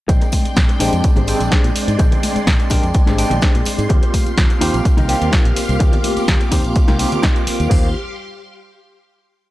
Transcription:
0.08 A#1 G#3 C4 D4 D5 G5 C6, muted clean electric guitar stroke, kick, closed hi-hat, tambourine
0.21 muted clean electric guitar stroke, closed hi-hat, tambourine
0.32 muted clean electric guitar stroke, kick, open hi-hat, tambourine, high conga
0.45 muted fingered electric bass stroke, closed hi-hat, tambourine
0.56 A#1, kick, snare, closed hi-hat, tambourine
0.68 muted clean electric guitar stroke, closed hi-hat, tambourine
0.80 A#1 G#3 C4 D4 G4 G#4 C5 G5, open hi-hat, tambourine
0.93 F2, closed hi-hat, tambourine
1.04 kick, closed hi-hat, tambourine
1.16 G#1 D4 G4 G#4 C5, closed hi-hat, tambourine, low conga
1.27 G#3 C4 D4 G5, open hi-hat, tambourine
1.40 A#1, closed hi-hat, tambourine
1.51 D4 G4 G#4 C5, kick, snare, closed hi-hat
1.64 A#2, closed hi-hat, tambourine
1.75 muted clean electric guitar stroke, muted fingered electric bass stroke, open hi-hat, tambourine
1.88 G#2, closed hi-hat, tambourine
1.99 A#1 G#3 C4 D4 G5, muted clean electric guitar stroke, kick, closed hi-hat, tambourine
2.11 muted clean electric guitar stroke, closed hi-hat, tambourine, low conga
2.23 muted clean electric guitar stroke, open hi-hat, tambourine, high conga
2.36 muted fingered electric bass stroke, closed hi-hat, tambourine
2.47 A#1, kick, snare, closed hi-hat, tambourine
2.59 muted clean electric guitar stroke, closed hi-hat, tambourine
2.70 A#1 G#3 C4 D4 G4 G#4 A#4 G5, kick, open hi-hat, tambourine
2.83 F2, closed hi-hat, tambourine
2.94 muted clean electric guitar stroke, kick, closed hi-hat, tambourine
3.07 G#1 D4 G4 G#4 C5, snare, closed hi-hat, tambourine, high conga
3.17 G#3 C4 D4 G5, open hi-hat, tambourine
3.30 A#1, closed hi-hat, tambourine, low conga
3.41 D4 G4 G#4 C5, kick, snare, closed hi-hat, tambourine
3.54 A#2, closed hi-hat, tambourine
3.65 muted clean electric guitar stroke, muted fingered electric bass stroke, open hi-hat, tambourine
3.78 G#2, closed hi-hat, tambourine
3.89 D#2 A#3 C4 F4 G4 F5, muted clean electric guitar stroke, kick, closed hi-hat, tambourine
4.02 muted clean electric guitar stroke, closed hi-hat, tambourine
4.13 muted clean electric guitar stroke, kick, open hi-hat, tambourine, high conga
4.26 muted fingered electric bass stroke, closed hi-hat, tambourine
4.38 D#2, kick, snare, closed hi-hat, tambourine
4.50 muted clean electric guitar stroke, closed hi-hat, tambourine
4.61 D#2 A#3 C4 D#4 F4 G4 C5, open hi-hat, tambourine
4.74 A#1, closed hi-hat, tambourine
4.85 muted clean electric guitar stroke, kick, closed hi-hat, tambourine
4.97 C2 D#4 F4 G4 D#5, closed hi-hat, tambourine, low conga
5.08 A#3 C4 F4 G4, open hi-hat, tambourine
5.21 D#2, closed hi-hat, tambourine
5.32 D#4 F4 G4 C5, kick, snare, closed hi-hat, tambourine
5.45 A#1, closed hi-hat, tambourine
5.56 muted clean electric guitar stroke, muted fingered electric bass stroke, open hi-hat, tambourine
5.69 C2, closed hi-hat, tambourine
5.79 D#2 A#3 C4 F4 G4 D6, muted clean electric guitar stroke, kick, closed hi-hat, tambourine
5.92 muted clean electric guitar stroke, closed hi-hat, tambourine, low conga
6.04 muted clean electric guitar stroke, open hi-hat, tambourine, high conga
6.17 muted fingered electric bass stroke, closed hi-hat, tambourine
6.28 D#2, kick, snare, closed hi-hat, tambourine
6.40 muted clean electric guitar stroke, closed hi-hat, tambourine
6.51 D#2 A#3 C4 D#4 F4 G4 C5, kick, open hi-hat, tambourine
6.64 A#1, closed hi-hat, tambourine
6.75 muted clean electric guitar stroke, kick, closed hi-hat, tambourine
6.88 C2 D#4 F4 G4 A#4, snare, closed hi-hat, tambourine, high conga
6.99 A#3 C4 F4 G4, open hi-hat, tambourine
7.12 closed hi-hat, tambourine, low conga
7.22 D#4 F4 G4 D#5, kick, snare, closed hi-hat, tambourine
7.36 closed hi-hat, tambourine
7.46 muted clean electric guitar stroke, muted fingered electric bass stroke, open hi-hat, tambourine
7.60 D#2, closed hi-hat, tambourine
7.69 D#2 A#3 C4 F4 G4 C5 F5 C6, kick, floor tom, open hi-hat

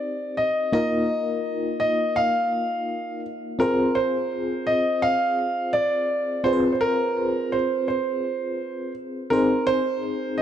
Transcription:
Already playing: C4 D#4 G4 C5 D5
0.37 D#5
0.72 A#3 D#4 F4 A#4 D#5
1.80 D#5
2.16 F5
3.59 C4 F4 G#4 A#4 C5
3.95 C5
4.67 D#5
5.02 F5
5.73 D5
6.44 C4 F4 G#4 B4 C5
6.53 C5
6.73 C5
6.81 A#4
7.52 C5
7.88 C5
9.30 C4 D#4 G#4 A#4 C5
9.67 C5
10.38 D#5

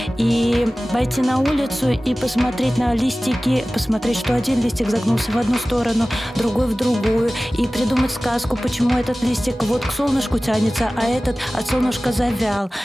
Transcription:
Already playing: D#4 F#4
0.07 F#3, kick
0.20 B2, closed hi-hat
0.30 G#1 G#2, open hi-hat
0.43 G#2, closed hi-hat
0.54 G#2, kick, clap
0.66 closed hi-hat
0.77 G#1 G#3, open hi-hat
0.89 F#3, closed hi-hat
1.00 B2, kick
1.13 G#2, clap, closed hi-hat
1.23 G#2, open hi-hat
1.36 G#2, closed hi-hat
1.47 kick, clap
1.59 G#3, closed hi-hat
1.70 G#1 F#3, open hi-hat
1.82 B2, closed hi-hat
1.93 G#2, kick
2.06 G#2, closed hi-hat
2.16 G#1 G#2, open hi-hat
2.29 closed hi-hat
2.39 G#3, kick, clap
2.52 F#3, closed hi-hat
2.63 G#1 B2, open hi-hat
2.75 G#2, closed hi-hat
2.86 G#2, kick
2.99 G#2, closed hi-hat
3.09 G#2, open hi-hat
3.22 G#3, closed hi-hat
3.33 F#3, kick, clap
3.45 B2, closed hi-hat
3.56 G#1 G#2, open hi-hat
3.68 G#2, closed hi-hat
3.79 G#2, kick
3.92 closed hi-hat
4.02 G#1 G#3, open hi-hat
4.15 F#3, closed hi-hat
4.26 B2, kick, clap
4.38 G#2, closed hi-hat
4.49 G#1 G#2, open hi-hat
4.62 G#2, closed hi-hat
4.72 kick
4.85 G#3, clap, closed hi-hat
4.95 G#2 F#3, open hi-hat
5.08 B2, closed hi-hat
5.19 G#2, kick, clap
5.31 G#2, clap, closed hi-hat
5.42 G#1 G#2, open hi-hat
5.55 clap, closed hi-hat
5.65 G#2 B3 B4, kick, crash, tambourine
5.78 G#2, closed hi-hat, tambourine
5.89 G#1, open hi-hat, tambourine
6.01 G#2, closed hi-hat, tambourine
6.12 G#3, kick, clap, tambourine
6.24 G#2, closed hi-hat, tambourine
6.35 G#1 C#3, open hi-hat, tambourine
6.48 G#2, closed hi-hat, tambourine
6.58 G#2, kick, tambourine
6.71 closed hi-hat, tambourine
6.82 G#2, open hi-hat, tambourine
6.94 G#3, closed hi-hat, tambourine
7.05 G#2, kick, clap, tambourine
7.17 C#3, closed hi-hat, tambourine
7.28 G#1 G#2, open hi-hat, tambourine
7.41 G#2, closed hi-hat, tambourine
7.51 kick, tambourine
7.64 G#2, closed hi-hat, tambourine
7.75 G#1 G#3, open hi-hat, tambourine
7.87 G#2, closed hi-hat, tambourine
7.98 C#3, kick, clap, tambourine
8.10 G#2, closed hi-hat, tambourine
8.21 G#1 G#2, open hi-hat, tambourine
8.34 closed hi-hat, tambourine
8.44 G#2, kick, tambourine
8.57 G#3, clap, closed hi-hat, tambourine
8.68 G#2, kick, open hi-hat, tambourine
8.80 C#3, closed hi-hat, tambourine
8.91 G#2, kick, clap, tambourine
9.03 G#2, closed hi-hat, tambourine
9.14 G#1, open hi-hat, tambourine
9.27 G#2, closed hi-hat, tambourine
9.37 G#3 G#4, kick, tambourine
9.50 G#2, closed hi-hat, tambourine
9.61 G#1 C#3, open hi-hat, tambourine
9.73 G#2, closed hi-hat, tambourine
9.84 G#2, kick, clap, tambourine
9.96 closed hi-hat, tambourine
10.07 G#1 G#2, open hi-hat, tambourine
10.20 G#3, closed hi-hat, tambourine
10.30 G#2, kick, tambourine
10.43 C#3, closed hi-hat, tambourine
10.54 G#2, open hi-hat, tambourine
10.66 G#2, closed hi-hat, tambourine
10.77 kick, clap, tambourine
10.89 G#2, closed hi-hat, tambourine
11.00 G#1 G#3, open hi-hat, tambourine
11.13 G#2, closed hi-hat, tambourine
11.23 C#3, kick, tambourine
11.36 G#2, closed hi-hat, tambourine
11.47 G#1 G#2, open hi-hat, tambourine
11.59 closed hi-hat, tambourine
11.70 G#2, kick, clap, tambourine
11.82 G#3, closed hi-hat, tambourine
11.93 G#1 G#2, open hi-hat, tambourine
12.06 C#3, closed hi-hat, tambourine
12.16 G#2, kick, tambourine
12.29 G#2, clap, closed hi-hat, tambourine
12.40 G#1, kick, open hi-hat, tambourine
12.52 G#2, closed hi-hat, tambourine

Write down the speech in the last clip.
и пойти на улицу и посмотреть на листики, посмотреть, что один листик загнулся в одну сторону, другой в другую, и придумать сказку, почему этот листик вот к солнышку тянется, а этот от солнышка завял.